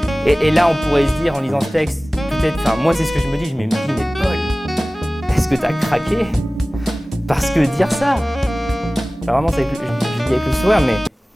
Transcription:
0.02 G#1 F#3 A#3 B3 D#4, kick, closed hi-hat
0.08 C#4
0.29 D#4, kick, closed hi-hat
0.44 G#1
0.56 snare, closed hi-hat, tambourine
0.82 G#1, closed hi-hat
1.08 F#1, kick, closed hi-hat
1.35 closed hi-hat
1.49 G#2
1.61 snare, closed hi-hat, tambourine
1.77 snare
1.87 C#2, closed hi-hat
2.13 G#1 F#3 G#3 B3 D#4, kick, closed hi-hat
2.17 C#4
2.31 D#4
2.39 kick, closed hi-hat
2.54 G#1 G#4
2.66 C#5, snare, closed hi-hat, tambourine
2.91 G#1 B4, closed hi-hat
3.18 F#1, kick, closed hi-hat
3.44 closed hi-hat
3.58 G#2
3.71 F#3 A#3 B3 C#4 D#4, snare, closed hi-hat, tambourine
3.88 D#4
3.97 C#2 F#4, closed hi-hat
4.15 G#4
4.23 D#2 F#3 A#3 C#4 F5, kick, closed hi-hat
4.50 kick, closed hi-hat
4.64 D#2 F#4
4.77 snare, closed hi-hat, tambourine
4.90 D#2
4.95 G#4
5.02 D#2, closed hi-hat
5.22 F#4
5.29 C#2, kick, closed hi-hat
5.55 D#4, closed hi-hat
5.69 D#3
5.82 snare, closed hi-hat, tambourine
6.07 B1, closed hi-hat
6.33 A#1 F3 G#3 C#4 D4, kick, closed hi-hat
6.60 kick, closed hi-hat
6.74 A#1
6.86 snare, closed hi-hat, tambourine
7.12 A#1, closed hi-hat
7.38 G#1, kick, closed hi-hat
7.43 C#4
7.64 A#3, closed hi-hat
7.79 A#2 D4
7.90 snare, closed hi-hat, tambourine
8.06 C#4, snare
8.16 D2 A#3, closed hi-hat
8.35 C#4
8.43 A#1 F3 G#3 C#4 D4, kick, closed hi-hat
8.47 A#3
8.69 kick, closed hi-hat
8.83 A#1
8.96 snare, closed hi-hat, tambourine
9.21 A#1, closed hi-hat
9.48 G#1, kick, closed hi-hat
9.52 C#4
9.75 D4, closed hi-hat
9.89 A#2
10.00 G#4, snare, closed hi-hat, tambourine
10.16 D4, snare
10.26 D2, closed hi-hat
10.30 D#4
10.52 G#1 F#3 A#3 B3 D#4, kick, closed hi-hat
10.79 kick, closed hi-hat
10.92 G#1

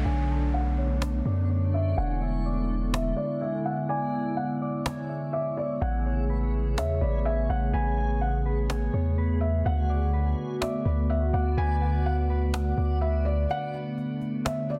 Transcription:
Already playing: D3 A3 B3 D4 A4 C#5 D5, downlifter
0.05 B1 C#5 G#5
0.29 A5
0.54 F#5
0.78 C#5
1.01 A5, cajon slap
1.25 F#2 D5
1.50 C#5
1.74 E5
1.97 E1 D3 G#3 E4 D5 F#5 G#5
2.21 E5
2.46 D5
2.93 E5, cajon slap
3.16 D5
3.41 E5 G#5
3.65 E5 F#5
3.89 C#5 D5 G#5
4.14 G#5
4.37 F#5
4.62 D5
4.86 G#5, cajon slap
5.09 E5
5.33 D5 E5
5.57 D5
5.81 A1 C#3 A3 B3 G#4 F#5 G#5
6.06 C#5
6.29 B4
6.77 E2 C#5 E5, cajon slap
7.01 A1 B4 D5
7.25 E5 G#5
7.49 A1 C#5 F#5
7.73 A1 G#4 B4 G#5
7.98 G#5
8.21 F#5
8.45 B4
8.69 G#5, cajon slap
8.93 E2 C#5
9.18 B4
9.41 E5
9.65 D2 D3 B3 F#4 D5 F#5
9.89 D5
10.13 B4
10.61 D5 E5, cajon slap
10.85 D2 B4 D5
11.10 E5 F#5
11.33 D2 D5 F#5
11.57 D2 B4 G#5
11.81 F#5
12.06 F#5
12.30 B4
12.53 F#5, cajon slap
12.77 D2 D5
13.01 B4 E5
13.25 D5
13.49 D3 A3 B3 D4 C#5 F#5, cajon slap
13.74 cajon slap
13.98 cajon slap
14.21 cajon slap
14.45 E5, cajon slap
14.69 D5, cajon slap

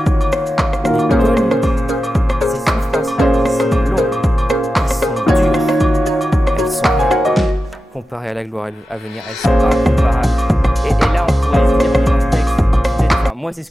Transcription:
Already playing: D#3 A#3 F4 F#4 C#5
0.06 kick, shaker
0.21 high agogo, shaker
0.32 cross-stick, shaker
0.46 shaker
0.59 kick, clap, high agogo, low woodblock, shaker
0.73 cross-stick, shaker
0.84 D#3 A#3 F4 F#4 A#4, cross-stick, shaker
0.99 high agogo, shaker
1.09 A#2 A#3 C#4 G#4 A#4 C5, kick, shaker
1.19 C5
1.25 high agogo, shaker
1.37 cross-stick, shaker
1.51 C#4 G#4 A#4 C5, cross-stick, shaker
1.63 kick, high agogo, shaker
1.77 shaker
1.89 C#4 G#4 A#4 C5, shaker
2.03 high agogo, shaker
2.15 kick, shaker
2.29 cross-stick, high agogo, shaker
2.41 C#4 G#4 A#4 C5, shaker
2.55 shaker
2.67 kick, clap, high agogo, low woodblock, shaker
2.82 shaker
2.93 C#4 G#4 A#4 C5, cross-stick, shaker
3.08 high agogo, shaker
3.18 A#2 A#3 C#4 G#4 A#4 C5, kick, shaker
3.34 high agogo, shaker
3.45 cross-stick, shaker
3.60 C#4 G#4 A#4 C5, cross-stick, shaker
3.71 kick, high agogo, shaker
3.86 shaker
3.97 C#4 G#4 A#4 C5, shaker
4.12 high agogo, shaker
4.24 kick, shaker
4.38 high agogo, shaker
4.50 C#4 G#4 A#4 C5, cross-stick, shaker
4.64 shaker
4.76 kick, clap, high agogo, low woodblock, shaker
4.91 cross-stick, shaker
5.02 C#4 G#4 A#4 C5, cross-stick, shaker
5.16 high agogo, shaker
5.27 D#3 A#3 D#4 F4 F#4 C#5, kick, shaker
5.42 high agogo, shaker
5.54 cross-stick, shaker
5.68 D#4 F#4 C#5, cross-stick, shaker
5.80 kick, high agogo, shaker
5.95 shaker
6.06 D#4 F#4 C#5, shaker
6.21 high agogo, shaker
6.33 kick, shaker
6.47 cross-stick, high agogo, shaker
6.58 D#4 F#4 C#5, shaker
6.73 shaker
6.85 A#4 F#5, kick, clap, high agogo, low woodblock, shaker
6.99 C5 G#5, shaker
7.11 D#4 F#4 A#4 C#5 F#5, cross-stick, shaker
7.25 F#4 D#5, high agogo, shaker
7.37 kick, snare
8.41 reverse cymbal
9.44 A#1 A#2 A#3 C#4 G#4 C5, kick, shaker
9.60 high agogo, shaker
9.71 cross-stick, open hi-hat, shaker
9.86 C#2, cross-stick, shaker
9.98 kick, high agogo, shaker
10.12 shaker
10.23 A#1, open hi-hat, shaker
10.38 high agogo, shaker
10.50 C#2, kick, shaker
10.64 A#1, cross-stick, high agogo, shaker
10.76 open hi-hat, shaker
10.90 G#1, shaker
11.02 G#1, kick, clap, high agogo, shaker
11.17 shaker
11.28 C#2, cross-stick, open hi-hat, shaker
11.43 high agogo, shaker
11.53 A#1 A#2 A#3 C#4 G#4 C5, kick, shaker
11.68 high agogo, shaker
11.80 cross-stick, open hi-hat, shaker
11.95 A#1, cross-stick, shaker
12.06 kick, high agogo, shaker
12.21 shaker
12.32 A#1, open hi-hat, shaker
12.47 high agogo, shaker
12.58 G#1, kick, shaker
12.73 A#1, high agogo, shaker
12.84 cross-stick, open hi-hat, shaker
12.99 A#1, shaker
13.11 kick, clap, high agogo, shaker
13.25 cross-stick, shaker

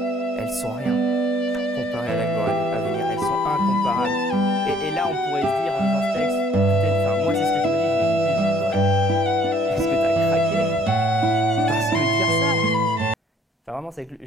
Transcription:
Already playing: G3 B3 E5
0.85 G3 B3 D5
2.07 E3 E5
2.47 G4
2.85 F#4
2.94 G5
3.21 G4 B5
3.59 G3
3.96 B3
4.05 A5
4.31 G3 G5
4.69 G4
5.05 F#4
5.14 F#5
5.42 G4 E5
5.79 G3
6.16 B3
6.53 G2 E5
6.91 E4
7.28 D4
7.36 F#5
7.64 E4 E5
8.01 E3
8.37 G3
8.73 G2 G5
9.09 E4
9.26 F#5
9.44 D4
9.52 E5
9.78 E4 E5
10.16 E3
10.52 G3
10.86 A2 F#5
11.23 E4
11.57 D4
11.68 A5
11.92 E4 C6
12.28 E3
12.63 A3
12.74 B5
13.00 A2 A5

